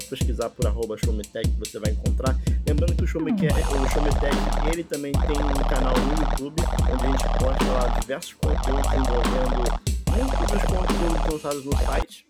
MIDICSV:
0, 0, Header, 1, 3, 480
1, 0, Start_track
1, 0, Tempo, 410959
1, 245, Time_signature, 4, 2, 24, 8
1, 14044, End_track
2, 0, Start_track
2, 0, Title_t, "Wobble bass"
2, 0, Program_c, 0, 39
2, 4085, Note_on_c, 0, 29, 100
2, 4307, Note_off_c, 0, 29, 0
2, 4325, Note_on_c, 0, 30, 96
2, 4547, Note_off_c, 0, 30, 0
2, 4565, Note_on_c, 0, 27, 97
2, 5507, Note_off_c, 0, 27, 0
2, 6005, Note_on_c, 0, 29, 96
2, 6227, Note_off_c, 0, 29, 0
2, 6246, Note_on_c, 0, 30, 98
2, 6467, Note_off_c, 0, 30, 0
2, 6485, Note_on_c, 0, 27, 97
2, 7427, Note_off_c, 0, 27, 0
2, 7686, Note_on_c, 0, 29, 98
2, 7907, Note_off_c, 0, 29, 0
2, 7926, Note_on_c, 0, 29, 97
2, 8147, Note_off_c, 0, 29, 0
2, 8165, Note_on_c, 0, 30, 96
2, 8387, Note_off_c, 0, 30, 0
2, 8406, Note_on_c, 0, 27, 100
2, 9347, Note_off_c, 0, 27, 0
2, 9845, Note_on_c, 0, 29, 100
2, 10067, Note_off_c, 0, 29, 0
2, 10086, Note_on_c, 0, 30, 98
2, 10307, Note_off_c, 0, 30, 0
2, 10325, Note_on_c, 0, 32, 95
2, 10547, Note_off_c, 0, 32, 0
2, 10565, Note_on_c, 0, 29, 99
2, 11027, Note_off_c, 0, 29, 0
2, 11046, Note_on_c, 0, 27, 97
2, 11390, Note_off_c, 0, 27, 0
2, 11765, Note_on_c, 0, 29, 97
2, 11987, Note_off_c, 0, 29, 0
2, 12006, Note_on_c, 0, 30, 94
2, 12227, Note_off_c, 0, 30, 0
2, 12247, Note_on_c, 0, 27, 96
2, 13188, Note_off_c, 0, 27, 0
2, 13686, Note_on_c, 0, 29, 100
2, 13907, Note_off_c, 0, 29, 0
2, 13926, Note_on_c, 0, 30, 97
2, 14044, Note_off_c, 0, 30, 0
2, 14044, End_track
3, 0, Start_track
3, 0, Title_t, "Drums"
3, 6, Note_on_c, 9, 46, 89
3, 123, Note_off_c, 9, 46, 0
3, 244, Note_on_c, 9, 36, 101
3, 245, Note_on_c, 9, 42, 75
3, 361, Note_off_c, 9, 36, 0
3, 362, Note_off_c, 9, 42, 0
3, 485, Note_on_c, 9, 42, 50
3, 602, Note_off_c, 9, 42, 0
3, 724, Note_on_c, 9, 36, 103
3, 725, Note_on_c, 9, 42, 77
3, 841, Note_off_c, 9, 36, 0
3, 842, Note_off_c, 9, 42, 0
3, 966, Note_on_c, 9, 42, 50
3, 1083, Note_off_c, 9, 42, 0
3, 1204, Note_on_c, 9, 36, 101
3, 1206, Note_on_c, 9, 42, 77
3, 1321, Note_off_c, 9, 36, 0
3, 1323, Note_off_c, 9, 42, 0
3, 1446, Note_on_c, 9, 42, 53
3, 1562, Note_off_c, 9, 42, 0
3, 1684, Note_on_c, 9, 36, 105
3, 1686, Note_on_c, 9, 42, 77
3, 1801, Note_off_c, 9, 36, 0
3, 1803, Note_off_c, 9, 42, 0
3, 1925, Note_on_c, 9, 46, 87
3, 2042, Note_off_c, 9, 46, 0
3, 2164, Note_on_c, 9, 36, 104
3, 2165, Note_on_c, 9, 42, 77
3, 2281, Note_off_c, 9, 36, 0
3, 2282, Note_off_c, 9, 42, 0
3, 2404, Note_on_c, 9, 36, 104
3, 2406, Note_on_c, 9, 42, 50
3, 2521, Note_off_c, 9, 36, 0
3, 2522, Note_off_c, 9, 42, 0
3, 2644, Note_on_c, 9, 36, 104
3, 2645, Note_on_c, 9, 42, 74
3, 2761, Note_off_c, 9, 36, 0
3, 2762, Note_off_c, 9, 42, 0
3, 2884, Note_on_c, 9, 36, 107
3, 2885, Note_on_c, 9, 42, 50
3, 3001, Note_off_c, 9, 36, 0
3, 3002, Note_off_c, 9, 42, 0
3, 3124, Note_on_c, 9, 36, 105
3, 3125, Note_on_c, 9, 42, 76
3, 3241, Note_off_c, 9, 36, 0
3, 3242, Note_off_c, 9, 42, 0
3, 3248, Note_on_c, 9, 36, 94
3, 3364, Note_off_c, 9, 36, 0
3, 3364, Note_on_c, 9, 36, 108
3, 3366, Note_on_c, 9, 42, 52
3, 3481, Note_off_c, 9, 36, 0
3, 3483, Note_off_c, 9, 42, 0
3, 3488, Note_on_c, 9, 36, 91
3, 3605, Note_off_c, 9, 36, 0
3, 3730, Note_on_c, 9, 48, 53
3, 3846, Note_on_c, 9, 47, 79
3, 3847, Note_off_c, 9, 48, 0
3, 3962, Note_off_c, 9, 47, 0
3, 3970, Note_on_c, 9, 45, 82
3, 4085, Note_on_c, 9, 36, 118
3, 4087, Note_off_c, 9, 45, 0
3, 4087, Note_on_c, 9, 42, 83
3, 4087, Note_on_c, 9, 49, 103
3, 4201, Note_off_c, 9, 36, 0
3, 4203, Note_off_c, 9, 42, 0
3, 4203, Note_off_c, 9, 49, 0
3, 4326, Note_on_c, 9, 42, 55
3, 4443, Note_off_c, 9, 42, 0
3, 4566, Note_on_c, 9, 42, 83
3, 4683, Note_off_c, 9, 42, 0
3, 4804, Note_on_c, 9, 36, 63
3, 4807, Note_on_c, 9, 42, 55
3, 4921, Note_off_c, 9, 36, 0
3, 4923, Note_off_c, 9, 42, 0
3, 5047, Note_on_c, 9, 38, 124
3, 5047, Note_on_c, 9, 39, 96
3, 5047, Note_on_c, 9, 42, 83
3, 5163, Note_off_c, 9, 38, 0
3, 5163, Note_off_c, 9, 39, 0
3, 5163, Note_off_c, 9, 42, 0
3, 5286, Note_on_c, 9, 42, 56
3, 5403, Note_off_c, 9, 42, 0
3, 5526, Note_on_c, 9, 42, 83
3, 5642, Note_off_c, 9, 42, 0
3, 5765, Note_on_c, 9, 46, 95
3, 5882, Note_off_c, 9, 46, 0
3, 6004, Note_on_c, 9, 36, 124
3, 6005, Note_on_c, 9, 42, 80
3, 6121, Note_off_c, 9, 36, 0
3, 6122, Note_off_c, 9, 42, 0
3, 6246, Note_on_c, 9, 42, 54
3, 6363, Note_off_c, 9, 42, 0
3, 6487, Note_on_c, 9, 42, 80
3, 6604, Note_off_c, 9, 42, 0
3, 6726, Note_on_c, 9, 42, 54
3, 6843, Note_off_c, 9, 42, 0
3, 6966, Note_on_c, 9, 38, 126
3, 6966, Note_on_c, 9, 39, 96
3, 6966, Note_on_c, 9, 42, 82
3, 7083, Note_off_c, 9, 38, 0
3, 7083, Note_off_c, 9, 39, 0
3, 7083, Note_off_c, 9, 42, 0
3, 7206, Note_on_c, 9, 42, 55
3, 7323, Note_off_c, 9, 42, 0
3, 7446, Note_on_c, 9, 42, 81
3, 7563, Note_off_c, 9, 42, 0
3, 7685, Note_on_c, 9, 36, 66
3, 7686, Note_on_c, 9, 46, 92
3, 7802, Note_off_c, 9, 36, 0
3, 7803, Note_off_c, 9, 46, 0
3, 7925, Note_on_c, 9, 36, 127
3, 7926, Note_on_c, 9, 42, 77
3, 8042, Note_off_c, 9, 36, 0
3, 8043, Note_off_c, 9, 42, 0
3, 8166, Note_on_c, 9, 42, 52
3, 8283, Note_off_c, 9, 42, 0
3, 8406, Note_on_c, 9, 42, 80
3, 8523, Note_off_c, 9, 42, 0
3, 8645, Note_on_c, 9, 36, 67
3, 8646, Note_on_c, 9, 42, 51
3, 8762, Note_off_c, 9, 36, 0
3, 8762, Note_off_c, 9, 42, 0
3, 8886, Note_on_c, 9, 38, 127
3, 8886, Note_on_c, 9, 39, 93
3, 8886, Note_on_c, 9, 42, 80
3, 9003, Note_off_c, 9, 38, 0
3, 9003, Note_off_c, 9, 39, 0
3, 9003, Note_off_c, 9, 42, 0
3, 9126, Note_on_c, 9, 42, 53
3, 9243, Note_off_c, 9, 42, 0
3, 9366, Note_on_c, 9, 42, 77
3, 9483, Note_off_c, 9, 42, 0
3, 9606, Note_on_c, 9, 46, 91
3, 9723, Note_off_c, 9, 46, 0
3, 9845, Note_on_c, 9, 36, 127
3, 9846, Note_on_c, 9, 42, 76
3, 9962, Note_off_c, 9, 36, 0
3, 9963, Note_off_c, 9, 42, 0
3, 10086, Note_on_c, 9, 42, 52
3, 10202, Note_off_c, 9, 42, 0
3, 10325, Note_on_c, 9, 42, 78
3, 10442, Note_off_c, 9, 42, 0
3, 10566, Note_on_c, 9, 42, 51
3, 10682, Note_off_c, 9, 42, 0
3, 10805, Note_on_c, 9, 38, 121
3, 10805, Note_on_c, 9, 39, 91
3, 10805, Note_on_c, 9, 42, 77
3, 10922, Note_off_c, 9, 38, 0
3, 10922, Note_off_c, 9, 39, 0
3, 10922, Note_off_c, 9, 42, 0
3, 11045, Note_on_c, 9, 42, 50
3, 11162, Note_off_c, 9, 42, 0
3, 11285, Note_on_c, 9, 42, 77
3, 11402, Note_off_c, 9, 42, 0
3, 11525, Note_on_c, 9, 36, 61
3, 11525, Note_on_c, 9, 46, 92
3, 11642, Note_off_c, 9, 36, 0
3, 11642, Note_off_c, 9, 46, 0
3, 11765, Note_on_c, 9, 36, 121
3, 11766, Note_on_c, 9, 42, 75
3, 11766, Note_on_c, 9, 49, 68
3, 11881, Note_off_c, 9, 36, 0
3, 11883, Note_off_c, 9, 42, 0
3, 11883, Note_off_c, 9, 49, 0
3, 12006, Note_on_c, 9, 42, 52
3, 12123, Note_off_c, 9, 42, 0
3, 12246, Note_on_c, 9, 42, 77
3, 12246, Note_on_c, 9, 49, 48
3, 12363, Note_off_c, 9, 42, 0
3, 12363, Note_off_c, 9, 49, 0
3, 12485, Note_on_c, 9, 36, 64
3, 12486, Note_on_c, 9, 42, 51
3, 12601, Note_off_c, 9, 36, 0
3, 12603, Note_off_c, 9, 42, 0
3, 12726, Note_on_c, 9, 38, 126
3, 12726, Note_on_c, 9, 39, 88
3, 12726, Note_on_c, 9, 42, 80
3, 12726, Note_on_c, 9, 49, 69
3, 12843, Note_off_c, 9, 38, 0
3, 12843, Note_off_c, 9, 39, 0
3, 12843, Note_off_c, 9, 42, 0
3, 12843, Note_off_c, 9, 49, 0
3, 12965, Note_on_c, 9, 42, 53
3, 13082, Note_off_c, 9, 42, 0
3, 13206, Note_on_c, 9, 42, 77
3, 13206, Note_on_c, 9, 49, 49
3, 13323, Note_off_c, 9, 42, 0
3, 13323, Note_off_c, 9, 49, 0
3, 13446, Note_on_c, 9, 46, 94
3, 13563, Note_off_c, 9, 46, 0
3, 13685, Note_on_c, 9, 36, 118
3, 13686, Note_on_c, 9, 42, 82
3, 13686, Note_on_c, 9, 49, 70
3, 13802, Note_off_c, 9, 36, 0
3, 13803, Note_off_c, 9, 42, 0
3, 13803, Note_off_c, 9, 49, 0
3, 13927, Note_on_c, 9, 42, 53
3, 14043, Note_off_c, 9, 42, 0
3, 14044, End_track
0, 0, End_of_file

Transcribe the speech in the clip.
pesquisar por arroba Showmetech que você vai encontrar. Lembrando que o Showmetech, o Showmetech, ele também tem um canal no YouTube, onde a gente posta lá diversos conteúdos envolvendo muito dos conteúdos lançados no site.